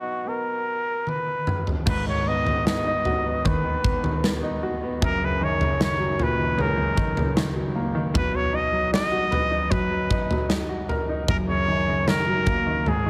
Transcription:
0.00 1.82 B2 medium
0.00 0.62 F#3 soft
0.00 0.24 B3 soft
0.00 1.42 D#4 soft
0.00 0.30 F#4 medium
0.25 1.82 B3 soft
0.25 1.10 A#4 medium
1.07 1.68 B4 medium
1.07 high tom soft
1.47 mid tom medium
1.67 floor tom medium
1.86 4.98 G#1 medium
1.86 4.98 G#2 medium
1.86 2.06 B4 medium
1.86 kick loud
1.86 floor tom loud
1.86 crash medium
2.06 2.44 D#3 soft
2.06 2.29 C#5 medium
2.26 2.64 B3 medium
2.26 2.67 D#5 medium
2.45 3.43 D#3 soft
2.45 floor tom medium
2.66 3.24 B3 medium
2.66 3.48 D#5 medium
2.66 snare loud
2.86 4.40 D#4 medium
3.05 4.59 F#4 medium
3.05 floor tom medium
3.25 3.83 B3 soft
3.45 4.98 D#2 medium
3.45 3.62 D#3 medium
3.45 4.25 B4 medium
3.45 kick medium
3.45 floor tom medium
3.64 4.02 D#3 medium
3.84 4.22 B3 medium
3.84 kick loud
4.03 4.99 D#3 medium
4.03 floor tom medium
4.23 4.82 B3 medium
4.23 snare loud
4.43 5.00 D#4 medium
4.63 5.01 F#4 medium
4.83 5.02 B3 medium
5.02 8.11 F#1 medium
5.02 8.11 F#2 medium
5.02 5.26 A#4 loud
5.02 kick loud
5.02 floor tom loud
5.22 5.59 C#3 medium
5.22 5.45 B4 medium
5.41 5.78 D#3 medium
5.41 5.82 C#5 loud
5.60 6.56 C#3 medium
5.60 floor tom medium
5.80 6.37 D#3 medium
5.80 6.24 C#5 medium
5.80 snare loud
6.00 7.52 F#3 medium
6.19 7.72 A#2 medium
6.19 6.63 B4 medium
6.19 floor tom medium
6.38 6.95 D#3 medium
6.58 8.11 C#2 medium
6.58 6.76 C#3 medium
6.58 7.38 A#4 medium
6.58 floor tom medium
6.78 7.16 C#3 medium
6.97 7.35 D#3 medium
6.97 kick medium
7.17 8.12 C#3 medium
7.17 floor tom medium
7.36 7.93 D#3 medium
7.36 snare loud
7.56 8.13 F#3 soft
7.75 8.14 A#3 medium
7.95 8.14 D#3 medium
8.14 11.24 B1 medium
8.14 11.24 B2 medium
8.14 8.37 B4 loud
8.14 kick loud
8.14 floor tom loud
8.34 8.71 F#3 medium
8.34 8.57 C#5 medium
8.53 8.91 D#4 medium
8.53 8.92 D#5 loud
8.72 9.69 F#3 medium
8.92 9.49 D#4 medium
8.92 9.72 D#5 loud
8.92 snare loud
9.12 10.65 F#4 medium
9.31 10.85 B4 medium
9.31 floor tom medium
9.51 10.09 D#4 soft
9.70 11.24 F#2 medium
9.70 9.89 F#3 medium
9.70 10.50 B4 medium
9.70 kick medium
9.70 floor tom medium
9.90 10.29 F#3 medium
10.10 10.47 D#4 medium
10.10 kick loud
10.31 11.26 F#3 medium
10.31 floor tom medium
10.49 11.08 D#4 medium
10.49 snare loud
10.69 11.26 F#4 medium
10.89 11.27 A#4 medium
10.89 floor tom medium
11.09 11.28 D#4 medium
11.28 12.82 F#1 medium
11.28 12.82 F#2 medium
11.28 11.37 A#4 loud
11.28 kick loud
11.28 floor tom loud
11.48 11.86 C#3 medium
11.48 12.09 C#5 loud
11.68 12.06 D#3 medium
11.88 12.83 C#3 soft
12.07 12.65 D#3 medium
12.07 12.90 A#4 loud
12.07 snare loud
12.27 12.85 F#3 medium
12.46 12.85 A#3 medium
12.46 kick medium
12.46 floor tom medium
12.66 12.86 D#3 medium
12.86 13.10 G#1 medium
12.86 13.10 G#2 medium
12.86 13.10 G#4 medium
12.86 floor tom medium
13.06 13.10 D#3 medium

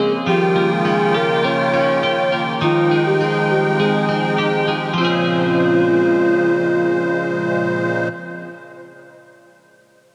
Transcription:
0.00 2.58 C#3 medium
0.00 0.26 F3 medium
0.00 0.22 G#3 medium
0.00 0.22 A#3 medium
0.00 0.32 C4 soft
0.00 0.85 C#4 soft
0.00 0.12 G#4 medium
0.00 0.32 G#4 medium
0.26 2.59 D#3 medium
0.26 2.61 F3 medium
0.26 2.59 F4 medium
0.26 0.73 G4 medium
0.26 4.93 G5 medium
0.56 1.43 A#3 soft
0.72 1.17 G#4 loud
0.85 1.72 C#4 medium
1.14 2.03 G4 medium
1.14 1.46 A#4 medium
1.44 2.31 A#3 soft
1.44 2.33 C#5 loud
1.74 2.68 C#4 soft
2.03 2.94 G4 medium
2.32 2.68 A#3 soft
2.61 4.93 D#3 medium
2.61 4.95 F3 medium
2.61 4.95 G#3 medium
2.61 4.94 D#4 medium
2.61 3.03 F4 medium
2.91 3.79 G#3 soft
3.07 3.24 G4 medium
3.21 4.08 C4 soft
3.21 3.53 G#4 medium
3.52 3.82 G4 medium
3.80 4.67 G#3 soft
3.80 4.68 G#4 medium
4.09 4.98 C4 soft
4.38 5.03 G4 medium
4.68 4.97 G#3 soft
4.94 8.09 A#2 medium
4.94 8.44 F3 medium
4.94 8.09 G#3 medium
4.94 8.08 C5 medium
4.98 8.09 C#3 medium
4.98 8.48 C4 medium
4.98 8.51 C#4 medium
4.98 8.09 F4 medium
5.05 8.55 G#4 medium

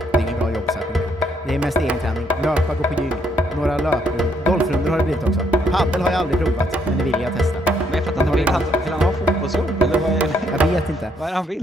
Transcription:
0.01 bombo rim soft
0.01 cowbell medium
0.14 bombo rim loud
0.14 bombo low loud
0.14 djembe tone loud
0.27 cowbell medium
0.27 djembe slap medium
0.41 bombo rim soft
0.41 djembe tone medium
0.41 djembe bass medium
0.55 bombo rim soft
0.55 cowbell medium
0.68 bombo rim loud
0.68 djembe slap medium
0.81 cowbell medium
0.95 bombo low loud
0.95 cowbell medium
0.95 djembe bass medium
1.08 djembe slap medium
1.22 bombo rim loud
1.22 cowbell medium
1.22 djembe tone medium
1.49 cowbell soft
1.49 djembe slap medium
1.49 djembe bass medium
1.62 bombo rim soft
1.62 cowbell medium
1.62 djembe slap medium
1.76 bombo rim loud
1.76 bombo low loud
1.76 djembe tone medium
1.89 cowbell medium
1.89 djembe slap medium
2.03 bombo rim soft
2.03 djembe tone medium
2.03 djembe bass medium
2.16 bombo rim soft
2.16 cowbell medium
2.30 bombo rim loud
2.30 djembe slap medium
2.43 cowbell medium
2.43 djembe tone loud
2.56 bombo rim soft
2.56 bombo low loud
2.56 cowbell medium
2.56 djembe slap medium
2.56 djembe bass medium
2.71 djembe slap medium
2.84 bombo rim loud
2.84 cowbell soft
2.84 djembe slap soft
2.84 djembe tone medium
2.98 bombo rim soft
2.98 djembe tone loud
3.11 cowbell soft
3.11 djembe slap medium
3.11 djembe tone medium
3.24 cowbell medium
3.24 djembe tone medium
3.38 bombo rim loud
3.38 bombo low loud
3.38 djembe tone medium
3.51 cowbell soft
3.51 djembe slap medium
3.65 djembe bass medium
3.65 djembe bass soft
3.79 bombo rim soft
3.79 cowbell medium
3.79 djembe tone medium
3.79 djembe bass medium
3.92 bombo rim loud
3.92 djembe slap medium
3.92 djembe tone medium
4.06 bombo rim soft
4.06 cowbell medium
4.06 djembe slap medium
4.06 djembe tone loud
4.19 bombo low medium
4.19 cowbell medium
4.19 djembe tone medium
4.19 low conga medium
4.19 djembe bass medium
4.32 djembe slap medium
4.46 bombo rim loud
4.46 cowbell soft
4.46 high conga medium
4.46 djembe tone medium
4.46 djembe bass medium
4.59 high conga soft
4.59 djembe tone loud
4.73 cowbell medium
4.73 djembe slap medium
4.73 djembe tone medium
4.73 djembe bass medium
4.86 bombo rim soft
4.86 cowbell medium
4.86 high conga medium
4.86 djembe tone medium
4.99 bombo rim medium
4.99 bombo low medium
4.99 djembe tone medium
4.99 low conga medium
5.13 cowbell soft
5.13 djembe slap medium
5.13 high conga soft
5.26 bombo rim soft
5.26 high conga medium
5.26 djembe tone loud
5.26 djembe bass medium
5.40 bombo rim soft
5.40 cowbell medium
5.53 bombo rim loud
5.53 djembe slap loud
5.53 djembe bass loud
5.66 cowbell medium
5.66 high conga medium
5.66 djembe bass loud
5.79 bombo low loud
5.79 cowbell medium
5.79 low conga medium
5.79 djembe bass loud
5.93 djembe slap medium
6.06 bombo rim loud
6.06 cowbell medium
6.06 high conga medium
6.06 djembe tone medium
6.19 high conga soft
6.19 djembe tone medium
6.33 cowbell medium
6.33 djembe slap medium
6.33 djembe bass medium
6.33 djembe bass loud
6.46 bombo rim soft
6.46 cowbell medium
6.46 high conga medium
6.46 djembe bass medium
6.59 bombo rim medium
6.59 bombo low loud
6.59 low conga medium
6.73 cowbell medium
6.73 djembe slap medium
6.86 bombo rim soft
6.86 high conga medium
6.86 djembe tone medium
6.86 djembe bass medium
7.00 bombo rim soft
7.00 cowbell medium
7.00 djembe tone medium
7.14 bombo rim loud
7.14 djembe slap medium
7.26 cowbell medium
7.26 high conga medium
7.39 bombo low medium
7.39 cowbell medium
7.39 low conga medium
7.39 djembe bass medium
7.54 djembe slap medium
7.66 bombo rim loud
7.66 cowbell medium
7.66 djembe slap loud
7.66 high conga medium
7.66 djembe tone medium
7.79 high conga soft
7.79 djembe tone medium
7.94 cowbell medium
7.94 djembe slap medium
7.94 djembe tone medium
7.94 djembe bass medium
8.06 bombo rim soft
8.06 cowbell medium
8.06 high conga medium
8.20 bombo rim loud
8.20 bombo low loud
8.20 low conga medium
8.20 djembe bass medium
8.33 cowbell medium
8.33 djembe slap medium
8.33 djembe bass loud
8.47 bombo rim soft
8.47 djembe slap loud
8.47 djembe tone medium
8.47 djembe bass medium
8.60 bombo rim soft
8.60 cowbell medium
8.60 djembe tone medium
8.74 bombo rim loud
8.74 djembe slap medium
8.74 djembe tone medium
8.87 cowbell medium
8.87 high conga medium
9.00 bombo low loud
9.00 cowbell medium
9.00 djembe tone loud
9.00 low conga medium
9.00 djembe bass medium
9.14 djembe slap medium
9.27 bombo rim loud
9.27 cowbell soft
9.27 djembe slap soft
9.27 high conga medium
9.27 djembe tone loud
9.27 djembe tone medium
9.41 djembe slap soft
9.54 bombo rim soft
9.54 cowbell medium
9.54 djembe slap medium
9.54 djembe tone loud
9.54 djembe bass medium
9.68 cowbell medium
9.68 high conga medium
9.81 bombo rim medium
9.81 bombo low medium
9.81 djembe slap soft
9.81 djembe tone loud
9.81 low conga medium
9.94 bombo rim soft
9.94 cowbell medium
9.94 djembe slap medium
9.94 djembe tone loud
10.07 bombo rim soft
10.07 high conga medium
10.07 djembe tone medium
10.07 djembe bass medium
10.21 cowbell medium
10.21 djembe slap medium
10.21 high conga soft
10.35 bombo rim loud
10.35 djembe slap medium
10.47 bombo rim soft
10.47 cowbell medium
10.47 high conga medium
10.60 bombo low medium
10.60 cowbell medium
10.60 djembe slap loud
10.60 low conga medium
10.60 djembe bass medium

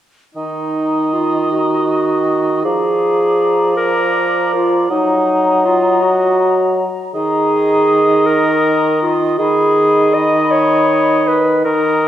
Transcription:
0.35 2.61 D#3 soft
0.35 1.14 D#4 medium
0.35 2.61 D#5 soft
0.35 2.62 A#5 soft
1.13 1.51 F4 soft
1.51 2.63 F#4 medium
2.64 4.87 F3 soft
2.64 3.75 G#4 medium
2.64 4.92 D5 soft
2.64 4.87 A#5 soft
3.77 4.52 A#4 medium
4.54 4.90 F4 medium
4.90 6.84 F#3 soft
4.90 5.67 D#4 medium
4.90 6.89 D#5 soft
4.90 7.11 A#5 soft
5.66 6.04 F4 medium
6.02 6.89 F#4 medium
7.14 9.35 D#3 soft
7.14 8.28 G#4 medium
7.14 9.35 D#5 soft
7.14 9.12 A#5 soft
8.26 9.02 A#4 medium
9.02 9.40 F4 medium
9.38 11.61 D#3 medium
9.38 10.16 G#4 medium
9.38 11.61 D#5 medium
9.38 11.61 B5 soft
10.14 10.53 D#5 medium
10.51 11.29 C#5 medium
11.27 11.64 B4 medium
11.64 12.07 D#3 soft
11.64 12.07 A#4 medium
11.64 12.07 D#5 soft
11.64 12.07 A#5 soft

